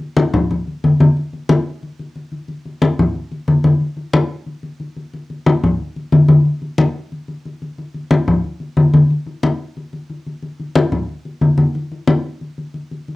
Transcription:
0.00 high conga soft
0.17 high conga loud
0.34 high conga soft
0.34 low conga medium
0.51 high conga soft
0.51 low conga medium
0.68 high conga soft
0.84 high conga medium
1.00 high conga loud
1.17 high conga soft
1.33 high conga soft
1.49 high conga loud
1.83 high conga soft
1.99 high conga soft
2.16 high conga soft
2.32 high conga soft
2.48 high conga soft
2.65 high conga soft
2.82 high conga loud
2.99 high conga soft
2.99 low conga medium
3.15 high conga soft
3.32 high conga soft
3.48 high conga medium
3.64 high conga medium
3.81 high conga soft
3.97 high conga soft
4.13 high conga loud
4.46 high conga soft
4.63 high conga soft
4.80 high conga soft
4.96 high conga soft
5.14 high conga soft
5.30 high conga soft
5.46 high conga loud
5.64 high conga soft
5.64 low conga medium
5.80 high conga soft
5.96 high conga soft
6.12 high conga medium
6.28 high conga loud
6.45 high conga soft
6.62 high conga soft
6.78 high conga loud
7.12 high conga soft
7.28 high conga soft
7.45 high conga soft
7.62 high conga soft
7.78 high conga soft
7.94 high conga soft
8.11 high conga loud
8.28 high conga soft
8.28 low conga medium
8.44 high conga soft
8.60 high conga soft
8.77 high conga medium
8.94 high conga medium
9.11 high conga soft
9.26 high conga soft
9.43 high conga medium
9.77 high conga soft
9.93 high conga soft
10.10 high conga soft
10.27 high conga soft
10.43 high conga soft
10.60 high conga soft
10.76 high conga loud
10.92 high conga soft
10.92 low conga medium
11.09 high conga soft
11.25 high conga soft
11.41 high conga medium
11.58 high conga medium
11.75 high conga soft
11.92 high conga soft
12.07 high conga loud
12.41 high conga soft
12.58 high conga soft
12.74 high conga soft
12.91 high conga soft
13.08 high conga soft

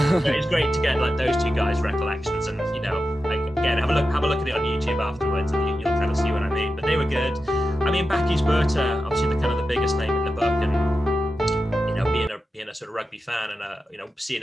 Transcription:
0.00 0.63 A1 medium
0.00 0.15 A4 medium
0.29 0.48 C5 medium
0.62 1.17 D2 medium
0.62 0.81 A4 medium
0.95 1.14 A4 medium
1.27 2.11 D2 medium
1.27 1.46 F4 medium
1.60 1.79 F4 medium
1.93 2.12 G4 medium
2.25 2.93 A1 medium
2.25 2.45 A4 medium
2.59 2.77 C5 medium
2.91 3.47 D2 medium
2.91 3.10 A4 medium
3.24 3.43 A4 medium
3.56 4.39 D2 medium
3.56 3.75 F4 medium
3.90 4.08 F4 medium
4.22 4.41 G4 medium
4.54 5.10 D2 medium
4.54 4.74 A4 medium
4.88 5.06 B4 medium
5.20 5.75 D2 medium
5.20 5.39 G4 medium
5.53 5.72 G4 medium
5.85 6.68 D2 medium
5.85 6.04 F4 medium
6.18 6.37 F4 medium
6.51 6.69 G4 medium
6.82 7.38 D2 medium
6.82 7.02 A4 medium
7.15 7.34 B4 medium
7.48 8.03 D2 medium
7.48 7.67 G4 medium
7.81 7.99 G4 medium
8.13 8.97 D2 loud
8.13 8.32 F4 medium
8.46 8.65 F4 medium
8.78 8.97 G4 medium
9.11 9.67 D2 medium
9.11 9.30 A4 medium
9.44 9.63 B4 medium
9.76 10.32 D2 medium
9.76 9.95 G4 medium
10.09 10.28 G4 medium
10.41 11.25 D2 loud
10.41 10.60 F4 medium
10.74 10.93 F4 medium
11.06 11.25 G4 medium
11.40 12.06 A1 medium
11.40 11.59 A4 medium
11.72 11.91 C5 medium
12.05 12.27 D2 medium
12.05 12.24 A4 medium

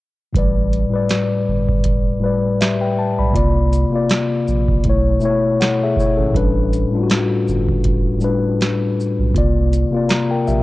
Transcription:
0.33 0.85 A1 medium
0.33 0.88 A2 medium
0.33 0.89 G3 medium
0.33 kick loud
0.33 closed hi-hat medium
0.37 0.90 B4 medium
0.37 0.91 D5 medium
0.73 closed hi-hat soft
0.90 2.14 A2 medium
0.90 2.15 G3 medium
0.90 2.15 B4 medium
0.95 2.16 D5 medium
1.09 snare loud
1.09 closed hi-hat medium
1.48 1.80 G1 medium
1.68 kick loud
1.84 2.17 E1 loud
1.84 kick medium
1.84 closed hi-hat medium
2.20 3.28 A2 medium
2.20 3.28 G3 medium
2.20 2.60 B4 medium
2.26 2.61 D5 medium
2.61 2.80 G4 soft
2.61 2.80 E5 medium
2.61 snare loud
2.61 closed hi-hat medium
2.81 2.97 B4 medium
2.81 2.97 G5 medium
2.99 3.17 A5 medium
3.19 3.33 B1 medium
3.19 3.36 D5 soft
3.19 3.54 B5 medium
3.31 3.87 C3 medium
3.31 3.88 A#3 medium
3.31 3.89 F4 medium
3.31 kick loud
3.35 3.85 C2 loud
3.35 3.90 D5 medium
3.35 closed hi-hat medium
3.73 closed hi-hat soft
3.73 shaker soft
3.90 4.83 C3 medium
3.90 4.84 A#3 medium
3.90 4.85 F4 medium
3.96 4.86 D5 medium
4.09 snare loud
4.09 closed hi-hat medium
4.48 4.80 A#1 medium
4.48 shaker soft
4.68 kick medium
4.84 5.17 B1 loud
4.84 5.18 B2 medium
4.84 5.21 A3 medium
4.84 5.22 E4 medium
4.84 kick medium
4.84 closed hi-hat medium
4.90 5.22 C#5 medium
5.20 6.27 B2 medium
5.20 6.28 A3 medium
5.20 5.60 E4 medium
5.20 shaker soft
5.25 5.61 C#5 medium
5.60 5.80 A4 soft
5.60 5.80 F#5 medium
5.60 snare loud
5.60 closed hi-hat medium
5.83 5.98 G#4 medium
5.83 5.98 E5 medium
5.97 6.18 C#5 medium
5.97 kick medium
5.97 shaker soft
6.01 6.19 E4 medium
6.17 6.33 G#1 medium
6.17 6.53 C#4 soft
6.17 6.53 A4 medium
6.31 6.87 A2 medium
6.31 6.88 G3 medium
6.31 6.89 D4 medium
6.31 kick loud
6.35 6.85 A1 loud
6.35 6.90 B4 medium
6.35 closed hi-hat medium
6.73 closed hi-hat soft
6.73 shaker soft
6.91 8.14 A2 medium
6.91 8.15 G3 medium
6.91 8.16 D4 medium
6.97 7.00 F4 medium
7.03 8.20 F#4 medium
7.10 snare loud
7.10 closed hi-hat medium
7.48 7.80 G1 medium
7.48 shaker soft
7.69 kick loud
7.84 8.17 E1 loud
7.84 kick medium
7.84 closed hi-hat medium
8.18 9.27 A2 medium
8.18 9.28 G3 medium
8.18 9.28 D4 medium
8.18 shaker soft
8.24 9.30 B4 medium
8.61 snare loud
8.61 closed hi-hat medium
9.00 shaker soft
9.19 9.33 B1 medium
9.32 9.85 C2 loud
9.32 9.88 C3 medium
9.32 9.89 A#3 medium
9.32 9.90 F4 medium
9.32 kick loud
9.32 closed hi-hat medium
9.38 9.91 D5 medium
9.73 closed hi-hat medium
9.73 shaker soft
9.91 10.62 C3 medium
9.91 10.62 A#3 medium
9.91 10.10 F4 medium
9.97 10.09 D5 medium
10.09 10.29 D5 soft
10.09 10.29 A#5 medium
10.09 snare loud
10.09 closed hi-hat medium
10.31 10.47 A#4 medium
10.31 10.46 G5 medium
10.47 10.62 A#1 medium
10.47 10.62 G4 medium
10.47 10.62 E5 medium
10.47 shaker soft

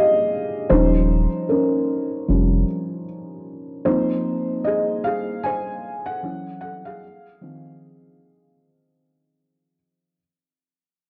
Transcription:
0.00 0.72 G4 medium
0.00 0.72 G#4 medium
0.00 0.72 D#5 medium
0.00 0.72 F5 loud
0.70 1.27 D#1 loud
0.70 1.26 F3 medium
0.70 1.26 G3 soft
0.70 1.26 C#4 medium
0.70 1.46 D#4 medium
0.70 1.51 C5 medium
1.49 2.28 C#4 medium
1.49 3.03 A#4 medium
2.28 2.64 F1 medium
2.28 2.64 F3 soft
2.28 2.64 G3 soft
2.28 2.64 C#4 medium
3.85 5.01 F3 soft
3.85 5.01 A#3 medium
3.85 5.01 C4 medium
3.85 4.62 D#4 medium
3.85 4.61 C5 medium
4.64 5.03 G#4 medium
4.64 5.05 D#5 medium
5.04 5.42 G#4 medium
5.04 5.45 F5 medium
5.43 6.04 C5 medium
5.43 6.03 G#5 loud
6.06 6.59 A4 medium
6.06 6.58 F#5 loud
6.23 6.98 E3 soft
6.23 6.98 F#3 soft
6.23 6.98 C#4 medium
6.61 6.85 A4 medium
6.61 6.86 F#5 medium
6.85 9.75 G#4 medium
6.85 9.74 F5 medium
7.41 10.14 D#3 soft
7.41 10.14 F3 soft
7.41 10.14 C4 medium

